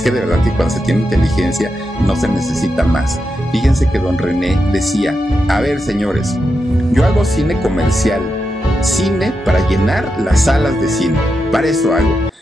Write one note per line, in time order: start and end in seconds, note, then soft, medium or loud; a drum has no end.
0.00 0.12 A2 soft
0.00 0.28 A3 medium
0.00 0.28 C#5 medium
0.00 0.28 A5 medium
0.04 0.12 A1 soft
0.04 0.13 E4 medium
0.31 0.40 E1 medium
0.31 0.39 E2 medium
0.31 1.98 G#3 medium
0.31 0.57 E4 medium
0.31 3.60 C#5 medium
0.31 4.45 G#5 medium
0.31 taiko medium
0.58 0.68 E1 soft
0.58 0.67 E2 soft
0.58 0.66 B4 soft
0.87 0.95 E1 soft
0.87 0.95 E2 soft
0.87 0.95 G#4 soft
1.14 1.23 E1 medium
1.14 1.22 E2 medium
1.14 1.40 E4 medium
1.14 taiko medium
1.96 2.05 E1 medium
1.96 2.06 E2 medium
1.96 2.79 B3 medium
1.96 2.23 E4 medium
1.96 taiko medium
2.24 2.34 E1 soft
2.24 2.35 E2 soft
2.24 2.32 B4 soft
2.53 2.61 E1 soft
2.53 2.62 E2 soft
2.53 2.62 G#4 soft
2.80 2.90 E1 medium
2.80 2.90 E2 medium
2.80 3.61 C#4 medium
2.80 3.07 E4 medium
2.80 taiko medium
3.09 3.17 E1 soft
3.09 3.18 E2 soft
3.09 3.17 B4 soft
3.37 3.45 E1 soft
3.37 3.45 E2 soft
3.37 3.45 G#4 soft
3.62 3.73 F#1 soft
3.62 3.73 F#2 soft
3.62 4.44 C#4 medium
3.62 3.89 D4 soft
3.62 6.76 D5 soft
3.62 taiko medium
3.62 reverse cymbal soft
3.91 4.00 F#1 soft
3.91 4.02 F#2 soft
3.91 3.99 A4 soft
4.19 4.28 F#1 soft
4.19 4.28 F#2 soft
4.19 4.27 F#4 soft
4.46 4.55 F#1 soft
4.46 4.55 F#2 medium
4.46 4.73 D4 soft
4.46 5.98 D4 medium
4.46 6.77 F#5 soft
4.46 taiko medium
5.30 5.38 F#1 soft
5.30 5.39 F#2 soft
5.30 5.57 D4 medium
5.30 taiko medium
5.57 5.66 F#1 soft
5.57 5.65 F#2 soft
5.57 5.68 A4 soft
5.85 5.93 F#1 soft
5.85 5.93 F#2 soft
5.85 5.94 F#4 soft
6.13 6.21 F#1 soft
6.13 6.21 F#2 medium
6.13 6.93 B2 medium
6.13 6.94 B3 medium
6.13 6.40 D4 soft
6.13 taiko low-mid medium
6.41 6.50 F#1 soft
6.41 6.49 F#2 soft
6.41 6.51 A4 soft
6.41 taiko mid medium
6.69 6.78 F#1 soft
6.69 6.78 F#2 soft
6.69 6.78 F#4 soft
6.69 taiko low medium
6.97 7.06 F#1 medium
6.97 7.05 F#2 medium
6.97 8.63 A2 medium
6.97 10.26 A3 medium
6.97 8.64 A3 medium
6.97 7.23 F#4 medium
6.97 10.27 F#4 medium
6.97 10.26 A4 medium
6.97 7.23 A4 medium
6.97 7.77 A4 medium
6.97 7.23 C#5 medium
6.97 10.27 C#5 medium
6.97 taiko medium
6.97 sub drop medium
7.25 7.34 F#1 soft
7.25 7.33 F#2 soft
7.25 7.33 A4 soft
7.25 7.33 C#5 soft
7.25 7.33 A5 soft
7.52 7.62 F#1 soft
7.52 7.60 F#2 soft
7.52 7.61 A4 soft
7.52 7.61 F#5 soft
7.79 7.89 F#1 medium
7.79 7.89 F#2 medium
7.79 8.05 F#4 medium
7.79 8.05 A4 medium
7.79 8.64 C#5 medium
7.79 8.07 C#5 medium
7.79 taiko medium
8.61 8.72 F#2 medium
8.61 9.45 C#4 medium
8.61 8.88 F#4 medium
8.61 8.89 A4 medium
8.61 8.91 A4 medium
8.61 8.90 C#5 medium
8.61 taiko medium
8.66 8.74 F#1 medium
8.66 9.48 C#3 medium
8.91 9.01 F#1 soft
8.91 9.01 F#2 soft
8.91 9.19 F#4 soft
8.91 8.99 A4 soft
8.91 9.00 C#5 soft
8.91 9.02 A5 soft
9.18 9.28 F#1 soft
9.18 9.28 F#2 soft
9.18 9.46 G#4 medium
9.18 9.29 A4 soft
9.18 9.30 F#5 soft
9.45 9.56 F#1 medium
9.45 9.55 F#2 medium
9.45 10.29 F#3 medium
9.45 10.29 F#4 medium
9.45 9.74 F#4 medium
9.45 10.29 A4 medium
9.45 9.73 A4 medium
9.45 9.73 C#5 medium
9.45 taiko medium
9.74 9.82 F#1 soft
9.74 9.83 F#2 soft
9.74 9.85 A4 soft
9.74 9.84 C#5 soft
9.74 9.85 A5 soft
10.02 10.11 F#1 soft
10.02 10.10 F#2 soft
10.02 10.12 A4 soft
10.02 10.14 F#5 soft
10.30 10.38 A1 medium
10.30 10.38 A2 medium
10.30 11.14 E3 medium
10.30 12.29 A3 medium
10.30 10.57 E4 medium
10.30 11.13 E4 medium
10.30 12.29 E4 medium
10.30 12.29 A4 medium
10.30 10.57 A4 medium
10.30 11.12 C#5 medium
10.30 12.29 C#5 medium
10.30 10.57 C#5 medium
10.30 taiko medium
10.58 10.66 A1 soft
10.58 10.67 A2 soft
10.58 10.68 A4 soft
10.58 10.68 C#5 soft
10.58 10.68 A5 soft
10.87 10.95 A1 soft
10.87 10.95 A2 soft
10.87 10.96 A4 soft
10.87 10.95 E5 soft
11.14 11.22 A1 medium
11.14 11.23 A2 medium
11.14 12.29 E3 medium
11.14 12.29 E4 medium
11.14 11.41 E4 medium
11.14 11.41 A4 medium
11.14 11.42 B4 medium
11.14 11.41 C#5 medium
11.14 taiko medium
11.43 11.70 A4 soft
11.71 11.98 B4 soft
11.98 12.06 A1 medium
11.98 12.07 A2 medium
11.98 12.24 E4 medium
11.98 12.24 A4 medium
11.98 12.24 C#5 medium
11.98 12.29 C#5 medium
11.98 taiko medium
12.25 12.29 A1 soft
12.25 12.29 A2 soft
12.25 12.29 A4 soft
12.25 12.29 C#5 soft